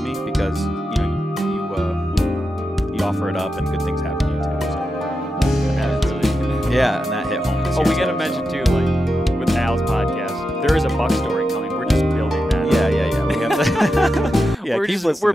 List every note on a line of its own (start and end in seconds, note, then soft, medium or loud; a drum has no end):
0.00 0.10 F2 medium
0.00 2.20 D#3 medium
0.00 2.12 A#3 medium
0.00 0.14 D4 medium
0.00 2.13 D4 medium
0.00 2.12 D#4 medium
0.00 0.95 F4 medium
0.00 2.11 F4 medium
0.00 2.14 G4 medium
0.00 2.19 G4 medium
0.00 2.14 F5 medium
0.00 2.14 D6 medium
0.00 5.38 D#6 medium
0.00 swell medium
0.14 0.35 C4 medium
0.14 closed hi-hat medium
0.35 0.71 D#2 medium
0.35 2.26 D4 soft
0.35 kick medium
0.55 1.36 G3 medium
0.55 closed hi-hat medium
0.96 1.14 D#2 medium
0.96 1.76 F4 medium
0.96 kick medium
1.17 1.34 D#3 loud
1.36 2.61 G3 medium
1.36 cross-stick loud
1.36 closed hi-hat medium
1.77 2.13 E2 medium
1.77 2.98 F4 medium
2.13 5.37 A3 medium
2.13 5.36 D#4 medium
2.17 5.42 F2 medium
2.17 2.90 F2 loud
2.17 5.38 C4 medium
2.17 5.39 D4 medium
2.17 5.39 A4 medium
2.17 5.39 G5 medium
2.17 5.39 D6 medium
2.17 kick loud
2.17 closed hi-hat medium
2.22 5.40 G4 medium
2.58 3.38 A3 medium
2.78 kick medium
2.98 3.35 G2 medium
2.98 4.19 D4 medium
2.98 cross-stick loud
2.98 closed hi-hat medium
3.39 5.50 A3 medium
3.39 closed hi-hat medium
3.53 closed hi-hat soft
3.60 4.13 D2 medium
3.66 closed hi-hat soft
3.80 closed hi-hat medium
4.20 4.74 D2 medium
4.20 5.00 D4 medium
4.20 4.39 D#5 medium
4.20 kick medium
4.40 4.59 F5 medium
4.61 6.02 D#3 medium
4.61 4.79 D#5 medium
4.61 cross-stick loud
4.61 closed hi-hat medium
4.81 5.00 G5 medium
5.01 5.50 D4 medium
5.01 5.39 A5 medium
5.38 8.60 F3 medium
5.38 8.61 C4 medium
5.42 5.96 C#2 loud
5.42 7.04 C#3 medium
5.42 8.62 C#4 medium
5.42 8.63 D#4 medium
5.42 8.63 D#5 medium
5.42 11.86 F5 medium
5.42 8.63 C#6 medium
5.42 8.63 D#6 medium
5.42 kick loud
5.42 crash loud
5.46 8.64 G#4 medium
5.62 6.22 C4 medium
5.82 6.43 D#4 medium
5.82 7.81 D#5 medium
6.02 6.83 F3 medium
6.02 muted fingered electric bass stroke soft
6.02 kick loud
6.02 cross-stick medium
6.23 6.59 C#2 medium
6.23 6.63 C4 medium
6.23 snare loud
6.23 closed hi-hat medium
6.43 7.44 D#4 medium
6.63 6.81 A#1 medium
6.63 7.24 C4 medium
6.63 closed hi-hat medium
6.84 7.64 F3 medium
7.04 closed hi-hat medium
7.24 7.85 C4 medium
7.24 muted fingered electric bass stroke soft
7.44 7.99 C2 medium
7.44 8.05 D#4 medium
7.44 9.02 F5 medium
7.44 closed hi-hat medium
7.65 8.45 F3 medium
7.65 cross-stick loud
7.85 8.25 C4 medium
7.85 snare loud
7.85 closed hi-hat medium
8.05 8.86 D#4 medium
8.25 9.10 C4 medium
8.25 closed hi-hat medium
8.46 8.66 F3 medium
8.62 11.84 F3 medium
8.62 11.85 A#3 medium
8.66 9.20 F1 loud
8.66 10.27 F3 medium
8.66 11.86 C4 medium
8.66 11.85 D#4 medium
8.66 11.87 A#4 medium
8.66 14.30 C6 medium
8.66 11.87 D#6 medium
8.66 kick loud
8.66 closed hi-hat medium
8.70 11.88 G4 medium
8.86 9.47 D#4 medium
9.07 9.67 A#4 medium
9.27 10.08 C4 medium
9.27 muted fingered electric bass stroke soft
9.27 kick medium
9.47 9.83 F1 medium
9.47 9.87 D#4 medium
9.47 snare loud
9.47 closed hi-hat medium
9.67 10.68 A#4 medium
9.87 10.06 C2 medium
9.87 10.48 D#4 medium
9.87 closed hi-hat medium
10.08 10.89 C4 medium
10.28 11.98 F3 medium
10.28 closed hi-hat medium
10.49 11.09 D#4 medium
10.49 muted fingered electric bass stroke soft
10.68 11.23 D2 medium
10.68 11.29 A#4 medium
10.68 12.27 G5 medium
10.68 kick medium
10.68 closed hi-hat medium
10.89 11.70 C4 medium
10.89 cross-stick loud
10.94 12.50 A#5 medium
11.09 11.49 D#4 medium
11.09 snare loud
11.09 closed hi-hat medium
11.20 12.73 C6 medium
11.30 12.30 A#4 medium
11.49 12.10 D#4 medium
11.49 closed hi-hat medium
11.70 12.14 C4 medium
11.86 14.29 A#3 medium
11.86 14.28 D#4 medium
11.86 closed hi-hat medium
11.90 12.44 D#2 loud
11.90 13.53 D#3 medium
11.90 14.30 C4 medium
11.90 14.31 D4 medium
11.90 14.31 A#4 medium
11.90 14.31 D5 medium
11.90 14.31 D6 medium
11.90 kick loud
11.95 14.32 G4 medium
12.11 12.70 D4 medium
12.31 12.90 A#4 medium
12.31 14.30 A5 medium
12.51 13.31 A#3 medium
12.51 muted fingered electric bass stroke soft
12.51 kick medium
12.71 13.08 D#2 loud
12.71 13.11 D4 medium
12.71 snare loud
12.71 closed hi-hat medium
12.92 13.92 A#4 medium
13.11 13.30 C2 medium
13.11 13.72 D4 medium
13.11 closed hi-hat medium
13.32 14.12 A#3 medium
13.53 14.55 A#5 medium
13.53 closed hi-hat medium
13.73 14.42 D4 medium
13.73 muted fingered electric bass stroke soft
13.78 14.55 D6 medium
13.93 14.29 D2 medium
13.93 14.42 A#4 medium
13.93 closed hi-hat medium
14.03 14.55 F6 medium
14.13 14.42 A#3 medium
14.13 cross-stick loud
14.32 14.55 A1 loud
14.32 14.55 A2 medium
14.32 14.55 F3 medium
14.32 14.55 A3 medium
14.32 14.55 C#4 medium
14.32 14.55 E4 medium
14.32 14.55 G5 medium
14.32 snare loud
14.32 closed hi-hat medium
14.36 14.55 G4 medium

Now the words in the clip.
me because you know you uh you offer it up and good things happen to you too. So I and mean, that really. yeah, and that hit home this oh, year. we got to mention so. too, like with Al's podcast, there is a buck story coming. We're just building that. Yeah, up. yeah, yeah. We have to. yeah, we're keep just, listening.